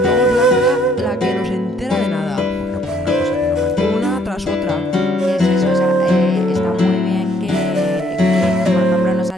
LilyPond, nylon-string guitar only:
\new Staff \with { instrumentName = "Nylon-string guitar" } { \time 4/4 \key g \major \tempo 4 = 129 << { <c' fis' b'>4 <c' fis' b'>4. <c' fis' b'>4. | <d' e' b'>8 r8 <d' e' b'>4 r8 <d' e' b'>4. | <d' e' b'>4 r8 <d' e' b'>4 <g cis' fis'>4 <fis c' e'>8~ | <fis c' e'>4 <fis c' e'>4. <fis c' e'>4. |
<fis c' e'>4 r8 <fis c' e'>4 <fis c' e'>4. | } \\ { d2 a,2 | g2 d2 | g2 d4 r4 | d2 a,2 |
d2 a,2 | } >> }